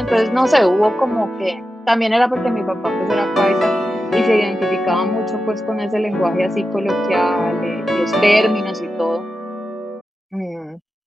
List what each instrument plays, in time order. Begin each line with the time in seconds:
Already playing: grand piano E3 A3 C#4 D4 E4 B4 C#5
0.08 grand piano F#3 B3 D4 F#4 C#5
0.45 grand piano D4 B4
0.83 grand piano E4 A4
1.09 grand piano A3 B3 E4
2.10 glass harmonica A3 E4 F#4 B4
2.35 grand piano F#3 B3 E4
2.85 grand piano C#4 A4
3.10 grand piano E4 B4
3.36 grand piano F#3 B3 E4 F#4 D5
3.61 grand piano B4 E5
4.11 grand piano F#3 A3 C#4 F#4 C#5, glass harmonica A4 C#5 F#5
4.62 grand piano F#4 C#5
4.87 grand piano F#3 A3 C#4
5.88 glass harmonica C#5 E5
6.13 grand piano E3 A3 C#4
6.89 grand piano D4 B4
7.14 grand piano C#4 A4
7.38 grand piano E3 A3 C#4
7.88 grand piano E4 C#5
8.13 grand piano F#3 B3 D4 F#4 D5, glass harmonica A3 F#4 B4 D5